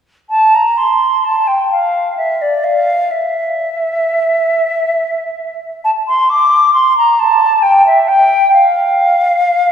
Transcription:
flute
0.30 A5
0.55 A#5
0.77 C6
1.25 A5
1.47 G5
1.71 F5
2.17 E5
2.42 D5
2.64 F5
3.11 E5
5.84 A5
6.08 C6
6.30 D6
6.74 C6
6.98 A#5
7.19 A5
7.62 G5
7.86 E5
8.08 G5
8.53 F5

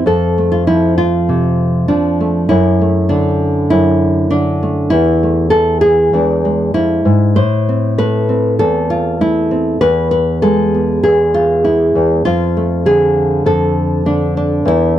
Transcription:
nylon-string guitar
0.06 F2 A4
0.38 A3
0.52 F4
0.67 F3 E4
0.98 F4
1.29 C3
1.88 F3 D4
2.20 A3
2.49 F#2 E4
2.81 A3
3.09 D3 D4
3.70 F#2 E4
4.31 D3 D4
4.63 A3
4.90 E2 E4
5.23 A3
5.50 E3 A4
5.81 G#4
6.13 E2 G#3 D4
6.45 G#3
6.74 F2 E4
7.05 G#2
7.36 A2 C5
7.69 C4
7.98 A3 B4
8.29 C4
8.59 E2 A4
8.90 F4
9.21 A3 E4
9.51 C4
9.81 E2 B4
10.11 B4
10.42 G#3 A4
10.74 B3
11.03 E2 G#4
11.34 F4
11.64 E4
11.95 E2
12.25 F2 F4
12.57 A3
12.86 D3 G#4
13.46 F2 A4
14.06 D3 D4
14.37 D4
14.65 E2 E4

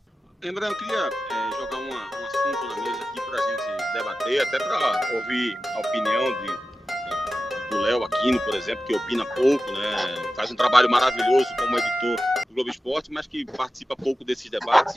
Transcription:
mandolin
0.70 D#5
0.89 C#5
1.11 C5
1.30 A#4
1.51 C#5
1.72 C5
1.91 A#4
2.12 C#5
2.34 C#5
2.53 A#4
2.61 A#4
2.70 A#4
2.77 A#4
2.85 A#4
2.94 A#4
3.01 A#4
3.17 C5
3.38 C#5
3.58 D#5
3.79 F5
4.00 C5
4.20 D#5
4.40 F5
4.60 D#5
4.80 D#5
4.93 F#5
5.02 F5
5.64 F5
5.84 D#5
6.05 C#5
6.26 C5
6.48 D#5
6.89 F5
7.11 D#5
7.27 D#5
7.31 C#5
7.51 C5
7.71 C#5
8.12 D#5
8.32 C#5
8.52 C5
8.93 A#4
9.15 C#5
9.36 C5
9.43 C5
9.52 C5
9.59 C5
9.68 C5
9.75 C5
9.84 C5
9.92 C5
9.98 C5
10.08 C5
10.16 C5
10.23 C5
10.59 D#5
10.95 F5 F#5
11.19 F#5
11.39 F5
11.58 D#5
11.78 F5
12.18 F#5
12.36 F5

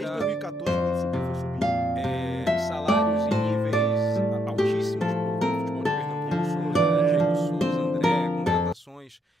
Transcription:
nylon-string guitar
Already playing: D3 F3 A3 C5
0.20 D5
0.66 F2 C5
1.13 C3
1.61 A#2 F5
2.04 C3
2.46 F3 E5
2.88 A3 D5
3.31 A2 C5
3.73 A3 D5
4.16 G3
4.58 A3 G4
5.01 F3 A4
5.41 C4 A#4
5.85 D3 A4
6.31 F3
6.75 E3 D5
7.20 F3
7.61 C4 C5
8.03 F3 A#4
8.46 F2 A4

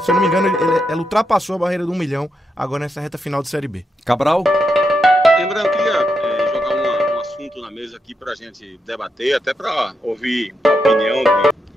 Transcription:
steel pan
0.09 B4
0.17 B4
0.25 B4
0.32 B4
0.40 B4
0.46 B4
0.54 B4
0.61 B4
0.68 B4
0.77 B4
4.46 D5
4.54 D5
4.61 D5
4.68 D5
4.76 D5
4.83 D5
4.90 D5
5.04 F#5
5.25 E5
5.65 D5
5.72 D5
5.79 D5
5.86 D5
5.94 D5
6.00 D5
6.08 D5
6.16 D5
6.24 D5
6.31 D5
6.39 D5
6.46 D5
6.55 D5
6.62 D5
6.70 D5
6.78 D5
6.85 D5
6.94 D5
7.00 D5
7.08 D5
10.65 A4 D5
10.85 A4 C#5
11.26 B4 D5
11.44 A4 D5

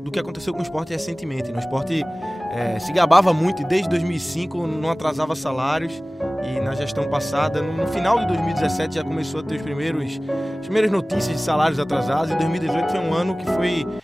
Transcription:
upright piano
Already playing: C#3 C#5
0.12 G#3
0.53 F4 F5
0.96 G#3 C#5
1.39 B2 D5
1.57 F#5
1.79 F#3 D5
2.02 F#5
2.22 A3 A5
2.40 G#5
2.60 F#5
2.65 F#3
2.82 A5
3.02 D4 F#5
3.23 A5
3.44 F#4 G#5
3.64 F#5
3.82 F#2 E5
4.25 C#3
4.65 A3
5.04 C#3
5.43 C#4
5.83 E4
6.20 C#2 C#5
6.38 D5
6.56 C#5
6.60 A2
6.77 D5
6.97 C#3 C#5
7.15 D5
7.35 C#5
7.41 A2
7.56 B4
7.78 C#2 C#5
7.95 F5
8.17 F#5
8.22 G#2
8.37 G#5
8.57 F#5
8.62 F#2
9.05 C#3
9.46 A3
9.90 C#3
10.29 C#4 E4 C#5
10.74 E4
11.11 B1 B2 F#4 D5
11.53 F#3
11.91 D4 B4 F#5
12.30 F#3 B4 G#5
12.69 D4 B4 F#5
12.74 G#5
12.83 A4 F#5
13.09 F#3
13.47 B1 B2 G#4 E5
13.84 G#3

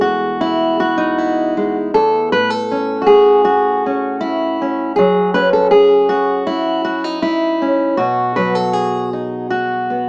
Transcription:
steel-string acoustic guitar
Already playing: E2 G#3
0.01 F#4
0.41 E4
0.80 F#4
0.98 D#4
1.18 E4
1.57 G#3
1.94 E2 A4
2.32 A2 B4
2.50 A4
2.71 C#4
3.02 F#4
3.06 G#4
3.45 F#4
3.86 C#4
4.21 E4
4.61 C#4
4.96 F#3 G#4
5.34 C#4 B4
5.53 A4
5.71 G#4
6.09 F#4
6.47 E4
6.85 F#4
7.04 D#4
7.22 E4
7.62 C#4
7.97 B2 F#4
8.36 F#3 B4
8.55 A4
8.73 G#4
9.13 D#4
9.50 F#4
9.90 B3

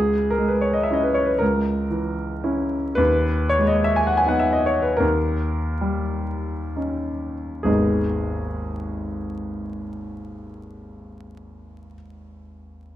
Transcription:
grand piano
Already playing: C#2 G#4
0.30 A#4
0.38 G#3
0.48 B4
0.61 C#5
0.73 D#5
0.83 E5
0.91 C#4 E4 D#5
1.03 B4
1.14 C#5
1.25 B4
1.39 C#2 A#4
1.90 E3
2.44 C#4 E4
2.95 D#2 B4
3.49 C#5
3.59 G#3
3.67 D#5
3.84 E5
3.96 G#5
4.07 F#5
4.17 G#5
4.26 B3 D#4 F#5
4.39 E5
4.53 D#5
4.66 C#5
4.82 B4
4.97 D#2 A#4
5.81 G3
6.76 C#4 D#4
7.63 G#1 D#2 G#3 B3 D#4 G#4

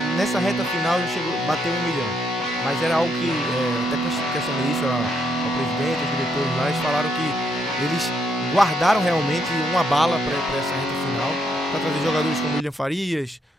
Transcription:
distorted electric guitar
Already playing: B2 F#3 B3
0.65 B2 F#3 B3
1.52 B2 F#3 B3
2.41 B2 F#3 B3
3.28 E2 B2 E3
4.16 E2 B2 E3
5.03 E2 B2 E3
5.92 E2 B2 E3
6.79 B2 F#3 B3
7.66 B2 F#3 B3
8.55 B2 F#3 B3
9.42 B2 F#3 B3
10.30 F#2 C#3 F#3
11.17 F#2 C#3 F#3
12.05 E2 B2 E3

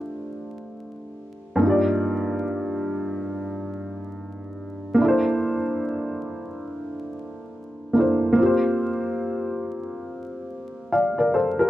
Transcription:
upright piano
Already playing: A3 D4 F4 G4 C5
1.56 G2 A#3
1.61 D#4 F4
1.67 G4 D5
4.95 A#3 D4
5.02 E4 A4
5.08 C5
7.93 A#3 D4 E4
7.98 A4 C5
8.33 A#3 C4
8.39 F4 G4
8.46 C5
10.92 D5 F5
11.18 A#4 D5
11.34 A4 C5
11.59 G4 A#4

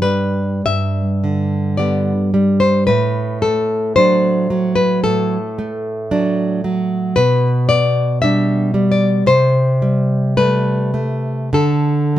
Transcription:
nylon-string guitar
Already playing: G2
0.02 G3 B4
0.66 G2 E5
1.24 D3
1.77 G3 B3 D5
2.34 G3
2.60 C5
2.87 A2 B4
3.42 A3 A4
3.96 F#3 D4 C5
4.50 F#3
4.76 B4
5.04 A2 A4
5.59 A3
6.11 F#3 D4
6.64 F#3
7.16 B2 B4
7.69 B3 D5
8.22 G3 D4 E5
8.74 G3
8.92 D5
9.26 C3 C5
9.82 G3
10.37 G3 A3 B4
10.94 A3
11.53 D3 A4

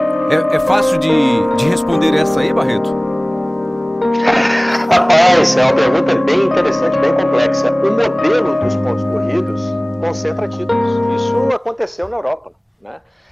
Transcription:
synth keys
Already playing: D#3 G3 C4 D4 D#4 C5 D5 D#5
0.67 C4 C5
1.09 A#3 A#4
1.51 A#3 A#4
1.93 D#3 G3 D4 G4
4.01 A#3 A#4
5.26 C#3 F3 G#3 C4 C5
5.68 C#4 C#5
6.51 D#4 D#5
6.93 C#3 F3 C#4 C5 C#5
8.19 D#4 D#5
8.62 G#2 G3 C4
10.69 G#2 G3 A#3 C4 A#4

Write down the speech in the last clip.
É, é fácil de, de responder essa aí, Barreto? Rapaz, é uma pergunta bem interessante, bem complexa. O modelo dos pontos corridos concentra títulos. Isso aconteceu na Europa, né?